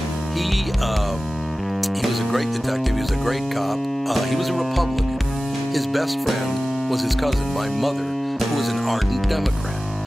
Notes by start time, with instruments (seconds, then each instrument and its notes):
Already playing: fingered electric bass D#2
0.52 fingered electric bass C2, kick
0.74 kick
0.96 fingered electric bass D#2, kick, open hi-hat
1.58 fingered electric bass G2
2.02 fingered electric bass A#2, snare, open hi-hat
2.64 fingered electric bass C3
2.86 kick
3.08 fingered electric bass C#3, kick, open hi-hat
4.15 fingered electric bass C3, snare, open hi-hat
4.76 kick
4.99 kick
5.20 fingered electric bass C#3, kick, open hi-hat
5.53 snare
6.27 fingered electric bass C3, snare, open hi-hat
7.11 kick
7.32 fingered electric bass C#3, kick, open hi-hat
8.40 fingered electric bass A#2, snare, open hi-hat
9.01 fingered electric bass G2, kick
9.24 kick
9.46 fingered electric bass G#1, kick, open hi-hat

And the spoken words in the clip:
He uh, he was a great detective. He was a great cop. Uh, he was a Republican. His best friend was his cousin, my mother, who was an ardent Democrat.